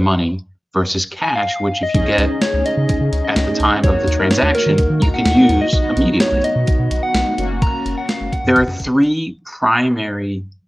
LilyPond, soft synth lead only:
\new Staff \with { instrumentName = "Soft synth lead" } { \time 4/4 \key cis \mixolydian \tempo 4 = 127 r2 r8 gis''16 eis''16 eis''8. dis''16 | dis''4 cis''8 dis''4~ dis''16 dis''4~ dis''16 | cis''8. ais'16 cis''8 ais'4 ais''16 fis''16 fis''8. dis''16 | dis''4 cis''8 dis''4~ dis''16 fis''4~ fis''16 |
ais''8. fis''16 eis''8 fis''2 r8 | }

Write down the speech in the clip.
money versus cash, which if you get at the time of the transaction, you can use immediately. There are three primary